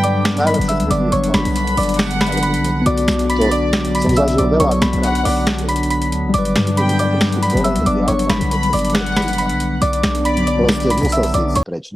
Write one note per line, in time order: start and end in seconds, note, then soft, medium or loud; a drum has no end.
0.00 0.54 G2 loud
0.00 6.30 D3 medium
0.00 2.82 F#3 medium
0.00 2.80 G3 medium
0.00 6.30 B3 medium
0.00 6.30 D4 loud
0.00 2.84 B4 medium
0.00 0.22 G5 loud
0.00 0.44 D6 medium
0.00 closed hi-hat medium
0.04 0.45 D5 medium
0.25 finger snap medium
0.25 snare loud
0.25 closed hi-hat medium
0.37 closed hi-hat medium
0.46 0.65 B5 medium
0.46 0.65 B6 medium
0.46 closed hi-hat medium
0.54 closed hi-hat medium
0.58 0.82 G1 loud
0.58 closed hi-hat soft
0.68 0.87 E5 medium
0.68 0.87 E6 medium
0.68 closed hi-hat medium
0.80 0.90 D2 loud
0.80 closed hi-hat medium
0.90 1.11 G1 loud
0.90 1.09 D5 medium
0.90 1.08 D6 medium
0.90 closed hi-hat medium
1.12 1.33 G1 loud
1.12 1.31 C#5 medium
1.12 1.30 C#6 loud
1.12 closed hi-hat medium
1.24 closed hi-hat medium
1.34 1.45 G1 loud
1.34 1.75 B5 medium
1.34 1.75 B6 medium
1.34 finger snap medium
1.34 snare loud
1.34 closed hi-hat medium
1.45 1.76 B1 loud
1.45 closed hi-hat medium
1.56 1.96 B5 medium
1.56 closed hi-hat medium
1.67 closed hi-hat medium
1.77 2.56 G1 loud
1.77 1.96 D5 medium
1.77 1.95 D6 medium
1.77 closed hi-hat medium
1.77 open hi-hat medium
1.83 closed hi-hat medium
1.89 closed hi-hat medium
1.94 closed hi-hat soft
1.99 2.82 F#5 medium
1.99 finger snap medium
1.99 snare loud
1.99 closed hi-hat medium
2.11 closed hi-hat medium
2.21 2.39 B5 medium
2.21 2.39 B6 medium
2.21 finger snap medium
2.21 snare loud
2.21 closed hi-hat medium
2.27 closed hi-hat medium
2.32 closed hi-hat medium
2.37 closed hi-hat medium
2.43 2.61 B5 medium
2.43 2.61 B6 medium
2.43 closed hi-hat medium
2.54 2.84 B1 loud
2.54 closed hi-hat medium
2.65 closed hi-hat medium
2.81 6.28 B3 medium
2.86 3.07 B1 loud
2.86 6.30 F#3 medium
2.86 6.30 F#4 medium
2.86 3.27 D5 medium
2.86 3.27 D6 loud
2.86 closed hi-hat medium
2.91 6.32 D5 medium
2.98 closed hi-hat medium
3.08 4.02 B1 loud
3.08 finger snap medium
3.08 snare loud
3.08 closed hi-hat medium
3.19 closed hi-hat medium
3.29 3.70 D5 medium
3.29 3.48 B5 medium
3.29 3.48 B6 medium
3.29 closed hi-hat medium
3.41 closed hi-hat medium
3.51 3.92 D5 medium
3.51 3.92 D6 medium
3.51 closed hi-hat medium
3.73 finger snap medium
3.73 snare loud
3.73 closed hi-hat medium
3.85 closed hi-hat medium
3.95 4.13 B5 medium
3.95 4.13 B6 medium
3.95 closed hi-hat medium
4.02 closed hi-hat medium
4.06 4.37 B1 loud
4.06 closed hi-hat soft
4.17 4.35 E5 medium
4.17 4.35 E6 medium
4.17 closed hi-hat medium
4.28 closed hi-hat medium
4.38 4.59 B1 loud
4.38 4.57 D5 medium
4.38 4.56 D6 medium
4.38 closed hi-hat medium
4.60 4.81 B1 loud
4.60 4.78 C#5 medium
4.60 4.78 C#6 loud
4.60 closed hi-hat medium
4.71 closed hi-hat medium
4.82 4.93 B1 loud
4.82 5.22 B5 medium
4.82 5.23 B6 medium
4.82 finger snap medium
4.82 snare loud
4.82 closed hi-hat medium
4.93 5.24 B1 loud
4.93 closed hi-hat medium
5.03 5.44 F#5 medium
5.03 closed hi-hat medium
5.15 closed hi-hat medium
5.25 6.14 B1 loud
5.25 5.44 D5 medium
5.25 5.43 D6 medium
5.25 open hi-hat medium
5.47 finger snap medium
5.47 snare loud
5.47 closed hi-hat medium
5.58 closed hi-hat medium
5.68 5.87 B5 medium
5.68 5.87 B6 medium
5.68 closed hi-hat medium
5.76 closed hi-hat medium
5.83 closed hi-hat soft
5.90 6.08 B5 medium
5.90 6.09 B6 medium
5.90 closed hi-hat medium
6.02 closed hi-hat medium
6.12 6.25 D2 loud
6.12 closed hi-hat medium
6.24 6.33 B1 loud
6.29 9.75 G3 medium
6.34 6.55 G1 loud
6.34 9.78 D3 medium
6.34 9.78 F#3 medium
6.34 9.78 B3 medium
6.34 9.78 D4 loud
6.34 6.75 D5 medium
6.34 6.75 D6 loud
6.34 closed hi-hat medium
6.38 9.80 B4 medium
6.45 closed hi-hat medium
6.56 7.50 G2 loud
6.56 finger snap medium
6.56 snare loud
6.56 closed hi-hat medium
6.67 closed hi-hat medium
6.77 7.18 G5 medium
6.77 6.95 B5 medium
6.77 6.96 B6 medium
6.77 closed hi-hat medium
6.89 closed hi-hat medium
6.99 7.40 D5 medium
6.99 7.40 D6 medium
6.99 closed hi-hat medium
7.21 finger snap medium
7.21 snare loud
7.21 closed hi-hat medium
7.32 closed hi-hat medium
7.42 7.60 B5 medium
7.42 7.61 B6 medium
7.42 closed hi-hat medium
7.50 closed hi-hat medium
7.54 7.77 G1 loud
7.54 closed hi-hat soft
7.64 7.83 E5 medium
7.64 7.82 E6 medium
7.64 closed hi-hat medium
7.76 7.85 D2 loud
7.76 closed hi-hat medium
7.86 8.07 G1 loud
7.86 8.05 D5 medium
7.86 8.04 D6 medium
7.86 closed hi-hat medium
8.08 8.29 G1 loud
8.08 8.26 C#5 medium
8.08 8.26 C#6 loud
8.08 closed hi-hat medium
8.19 closed hi-hat medium
8.29 8.41 G1 loud
8.29 8.70 B5 medium
8.29 8.71 B6 medium
8.29 finger snap medium
8.29 snare loud
8.29 closed hi-hat medium
8.41 8.72 B1 loud
8.41 closed hi-hat medium
8.51 8.92 B5 medium
8.51 closed hi-hat medium
8.63 closed hi-hat medium
8.73 9.51 G1 loud
8.73 8.92 D5 medium
8.73 8.91 D6 medium
8.73 closed hi-hat medium
8.73 open hi-hat medium
8.79 closed hi-hat medium
8.85 closed hi-hat medium
8.90 closed hi-hat soft
8.95 9.78 F#5 medium
8.95 finger snap medium
8.95 snare loud
8.95 closed hi-hat medium
9.06 closed hi-hat medium
9.16 9.35 B5 medium
9.16 9.35 B6 medium
9.16 finger snap medium
9.16 snare loud
9.16 closed hi-hat medium
9.22 closed hi-hat medium
9.28 closed hi-hat medium
9.33 closed hi-hat medium
9.38 9.56 B5 medium
9.38 9.57 B6 medium
9.38 closed hi-hat medium
9.49 9.80 B1 loud
9.49 closed hi-hat medium
9.60 closed hi-hat medium
9.81 10.02 B1 loud
9.81 11.63 D3 medium
9.81 11.63 F#3 medium
9.81 11.63 B3 medium
9.81 11.63 D4 loud
9.81 10.23 D5 medium
9.81 10.22 D6 loud
9.81 closed hi-hat medium
9.93 closed hi-hat medium
10.03 10.98 B1 loud
10.03 finger snap medium
10.03 snare loud
10.03 closed hi-hat medium
10.15 closed hi-hat medium
10.25 10.66 D5 medium
10.25 10.43 B5 medium
10.25 10.44 B6 medium
10.25 closed hi-hat medium
10.37 closed hi-hat medium
10.47 10.88 D5 medium
10.47 10.88 D6 medium
10.47 closed hi-hat medium
10.69 finger snap medium
10.69 snare loud
10.69 closed hi-hat medium
10.80 closed hi-hat medium
10.90 11.08 B5 medium
10.90 11.09 B6 medium
10.90 closed hi-hat medium
10.98 closed hi-hat medium
11.02 11.33 B1 loud
11.02 closed hi-hat soft
11.12 11.31 E5 medium
11.12 11.30 E6 medium
11.12 closed hi-hat medium
11.23 closed hi-hat medium
11.34 11.55 B1 loud
11.34 11.53 D5 medium
11.34 11.52 D6 medium
11.34 closed hi-hat medium
11.55 11.63 B1 loud
11.55 11.63 C#5 medium
11.55 11.63 C#6 loud
11.55 closed hi-hat medium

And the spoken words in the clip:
najlepšie vtedy je zbaliť sa odísť, alebo zmeniť miesto. To som zažil veľa výprav takých, že, že keď mi tam prišli bolenie s jalcami, hotovo, bolo po rybách. Mm-hmm. Proste musel si ísť preč.